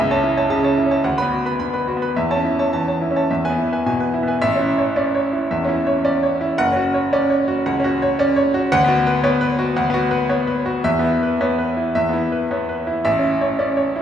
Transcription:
Already playing: C#2 E5
0.11 C#5 A5
0.15 C#4
0.23 E4
0.37 C#5 A5
0.50 C#3 A5
0.64 C#5 A5
0.78 E4
0.86 C#4
0.91 C#5 A5
1.04 D2 F#5
1.18 B4 B5
1.22 B3
1.32 F#4
1.46 B4 B5
1.59 D3 B5
1.73 B4 B5
1.88 F#4
1.97 B3
2.02 B4 B5
2.16 E2 E5
2.31 C#5 A5
2.36 C#4
2.45 E4
2.59 C#5 A5
2.73 E3 A5
2.88 C#5 A5
3.01 E4
3.11 C#4
3.16 C#5 A5
3.31 E2 E5
3.45 B4 G#5
3.50 B3
3.58 E4
3.73 B4 G#5
3.86 B2 G#5
4.00 B4 G#5
4.14 E4
4.23 B3
4.27 B4 G#5
4.42 A1 E5
4.55 C#4 E4
4.78 C#5
4.96 C#4 D5
5.15 C#5
5.33 E4
5.51 E2 E5
5.65 C#4
5.69 E4
5.87 C#5
6.05 C#4 D5
6.23 C#5
6.41 E4
6.58 F#1 F#5
6.72 C#4 F#4
6.94 C#5
7.13 C#4 D5
7.30 C#5
7.48 F#4
7.66 C#2 F#5
7.80 C#4
7.84 F#4
8.02 C#5
8.19 C#4 D5
8.36 C#5
8.54 F#4
8.72 D2 F#5
8.84 B3 F#4
9.07 B4
9.24 B3 C#5
9.41 B4
9.59 F#4
9.76 D2 F#5
9.90 B3
9.94 F#4
10.11 B4
10.29 B3 C#5
10.47 B4
10.66 F#4
10.84 E2 E5
10.99 B3
11.04 E4
11.23 B4
11.41 B3 C#5
11.59 B4
11.77 E4
11.95 E2 E5
12.09 B3
12.13 E4
12.32 B4
12.51 B3 C#5
12.69 B4
12.87 E4
13.05 A1 E5
13.19 C#4
13.24 E4
13.41 C#5
13.59 C#4 D5
13.77 C#5
13.96 E4

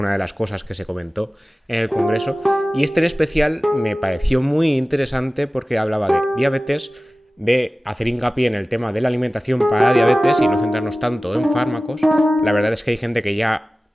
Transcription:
1.92 G4
1.99 F4
2.45 G4
3.64 G#4
6.09 G4
9.60 G#4
9.80 G4
9.96 F4
10.05 G4 G#4
10.24 F4
10.39 D#4
11.35 D#4
11.44 D4
12.03 D#4
12.11 D4
12.18 D#4

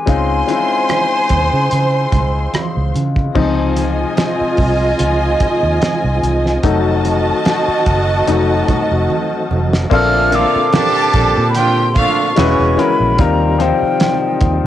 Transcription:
Already playing: G#5
0.06 C#2 G#3 C4 C#4 D#4 F4 C5 C6, kick, closed hi-hat
0.47 G#3 C4 C#4 D#4 E4, closed hi-hat, muted conga
0.57 F4
0.89 cross-stick, closed hi-hat, high conga
1.29 D#2, kick, closed hi-hat, low conga
1.53 C#3
1.71 C#3, closed hi-hat, muted conga
2.12 C#2, kick, closed hi-hat, muted conga, low conga
2.54 muted fingered electric bass stroke, cross-stick, closed hi-hat, high conga
2.75 C#2, high conga
2.94 C#3, closed hi-hat, high conga
3.16 kick, cross-stick
3.35 C#2 C3 F3 G#3 C4 D#4 F4 D#5 G#5, kick, crash
3.77 closed hi-hat, muted conga
4.17 snare, closed hi-hat, high conga
4.41 muted fingered electric bass stroke
4.57 C2, kick, open hi-hat, low conga
4.99 C#2, closed hi-hat, muted conga
5.40 kick, closed hi-hat, muted conga
5.63 D#2
5.82 snare, closed hi-hat, high conga
6.04 C2
6.22 C2, closed hi-hat, high conga
6.46 snare
6.63 F1 D#3 F#3 A3 D#4 F#4 D#5 F5 A5, kick, closed hi-hat
7.05 closed hi-hat, muted conga
7.45 snare, closed hi-hat, high conga
7.68 muted fingered electric bass stroke
7.86 F#1, kick, closed hi-hat
8.27 F1 F#3 A3 D#4, closed hi-hat, muted conga
8.68 kick, closed hi-hat, low conga
8.91 F1
9.10 high conga
9.51 F1, high conga
9.73 snare
9.90 A#1 A#2 D3 A3 A#3 C4 D4 F4 A4, kick, crash
9.94 F6
10.31 A#3 C4 D4 F4 A4 F5, closed hi-hat, muted conga
10.35 D6
10.56 muted fingered electric bass stroke
10.72 G3 C4 D4 G4 A4 A5, snare, closed hi-hat, high conga
11.13 A#1, kick, closed hi-hat, low conga
11.38 A#2
11.50 G4 B5
11.54 F3 C4 D4 F4 G5 C6, closed hi-hat, muted conga
11.92 F4 F5 C6, closed hi-hat
11.96 D3 F3 A3 D4 C#6, kick, muted conga
12.36 E1 C#3 E3 G#3 B3 C#4 E4 F#4 B4, snare, closed hi-hat, high conga
12.59 E1, high conga
12.76 G#3 C#4 E4 F#4 A#4 B5, closed hi-hat, high conga
13.00 A#1
13.18 D#2 C3 D#3 G3 C4 D#4 F4 A#4 A#5, kick, closed hi-hat
13.58 F3 C4 D#4 F4 C5 G5, closed hi-hat, muted conga
13.65 G3
13.82 muted fingered electric bass stroke
14.00 snare, closed hi-hat, high conga
14.41 D#2, kick, closed hi-hat

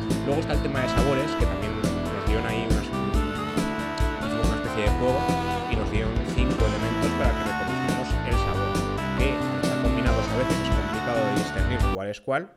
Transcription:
Already playing: A2 E3 A3 E4
0.00 snare
0.07 A1 E3 A3 C4 E4, snare, closed hi-hat, tambourine
0.12 A4 C5
0.29 A1 A2 E3 A3 C4 E4, closed hi-hat
0.51 A1 E3 A3 C4 E4 A4 C5, kick, closed hi-hat
0.72 A1 C4 E4, closed hi-hat
0.76 E4
0.95 A1 A2 E3 A3 C4 E4 A4 C5, kick, snare, closed hi-hat, tambourine
1.17 D2 A3, closed hi-hat
1.37 E1 E2 B2 E3 G3 B3 D4 E4 G4 B4, kick, closed hi-hat
1.41 E2 E3
1.60 E1 A3 E4, closed hi-hat
1.81 E1 E3 G3 B3 D4 E4 G4 B4, snare, closed hi-hat, tambourine
2.03 E2 B2 E3 G3 A3 B3 E4, closed hi-hat
2.26 E1 E3 G3 B3 E4 G4 B4, kick, closed hi-hat
2.48 B1 E3 G3 B3 E4, closed hi-hat
2.68 D2 E2 B2 E3 G3 B3 E4 G4 B4, kick, snare, closed hi-hat, tambourine
2.91 C2 G3 G4, closed hi-hat
3.12 D2 D3 A3 D4 F#4 A4, kick, closed hi-hat
3.34 D2 F#4 A4, closed hi-hat
3.47 snare
3.54 D2 D3 D4 F#4 A4, snare, closed hi-hat, tambourine
3.58 E4 F#4
3.78 D2 D3 A3 D4 F#4, snare, closed hi-hat
3.97 D2 D3 D4 F#4 A4, kick, closed hi-hat
4.02 D4 F#4
4.20 D2 A3 D4 F#4, closed hi-hat
4.41 D2 D3 A3 D4 F#4 A4, kick, snare, closed hi-hat, tambourine
4.45 F#4
4.64 D2 A3 C4, closed hi-hat
4.85 E1 E2 B2 E3 G3 B3 E4 G4 B4, kick, closed hi-hat
5.08 E1 G4, closed hi-hat
5.19 snare
5.28 E1 B3 E4 G4 B4, snare, closed hi-hat, tambourine
5.32 E4
5.50 E2 B2 E3 G3 B3 E4, closed hi-hat
5.69 E1 E3 E4 G4 A4, kick
5.73 G3 B3 E4 G4
5.84 kick
5.93 B1 E3 G3 B3 E4, kick
6.06 kick
6.15 D2 E2 B2 E3 G3 B3 E4 G4 B4, kick
6.28 snare
6.36 D2 G3 D4, kick
6.49 snare
6.58 A1 A2 E3 A3 C4 E4 A4, kick, crash
6.79 A1 A2 E3 A3 C4 E4, closed hi-hat
6.83 A4
7.00 E2 A2 E3 A3 C4 E4 A4, snare, closed hi-hat, tambourine
7.04 A3 E4 A4
7.24 D2 D3 A3 D4 F#4 A4, kick, closed hi-hat
7.45 D2 D3 A3 D4 F#4 A4, closed hi-hat
7.67 C3 D3 A3 D4 F#4 A4, closed hi-hat
7.87 D2 D3 A3 D4 F#4 A4, snare, closed hi-hat, tambourine
8.09 A1 D3 A3 D4 F#4 A4, kick, closed hi-hat
8.31 G1 G2 D3 G3 B3 D4 G4 B4, kick, closed hi-hat
8.54 G1 G2 D3 G3 B3 D4 G4 B4, closed hi-hat
8.73 G1 G2 G3 B3 D4 G4 A4 B4, snare, closed hi-hat, tambourine
8.77 D3 G3
8.96 C2 G2 D3 G3 B3 D4 E4 B4, closed hi-hat
9.17 D2 D3 A3 D4 F#4 A4, kick, closed hi-hat
9.39 C3 D3 A3 D4 F#4 A4, closed hi-hat
9.61 C3 D3 A3 D4 F#4 A4, snare, closed hi-hat, tambourine
9.84 D3 A3 D4 F#4 A4, kick, closed hi-hat
10.05 A1 A2 E3 A3 C4 E4 A4, kick, crash
10.27 A1 A2 E3 A3 C4 E4 A4, closed hi-hat
10.49 C2 A2 E3 A3 C4 E4 A4, snare, closed hi-hat, tambourine
10.53 E4 A4
10.71 D2 D3 A3 D4 F#4 A4, kick, closed hi-hat
10.93 D2 D3 A3 D4 F#4 A4, closed hi-hat
11.15 C3 D3 A3 D4 F#4 A4, closed hi-hat
11.36 D2 D3 A3 D4 F#4 A4 C5, snare, closed hi-hat, tambourine
11.58 F#1 D3 A3 D4 F#4 A4, kick, closed hi-hat
11.79 G1 G2 D3 G3 B3 D4 G4 B4, kick, closed hi-hat

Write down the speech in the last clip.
Luego está el tema de sabores, que también nos dieron ahí unas, un, hicimos una especie de juego y nos dieron cinco elementos para que reconociéramos el sabor que al estar combinados a veces es complicado de discernir cuál es cuál.